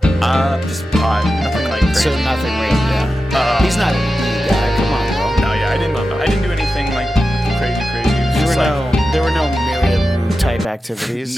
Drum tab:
RD |x-x-x-x-x-x-x-x-x-x-x-x-|x-x-x-x-x-x-x-x-x-x-x-x-|x-x-x-x-x-x-x-x-x-------|
SD |------o-----------o-----|------o-----------o-----|------o--------------o-o|
BD |o-----------o-----------|o-----------o-----------|o-----------o-----oo--o-|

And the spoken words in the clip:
Uh, just pot, nothing like crazy. So nothing real, yeah. He's not an E guy. Come on, Will. No, yeah, I didn't. no, no. I didn't do anything like crazy, crazy. It was there just were like no there were no Miriam type activities.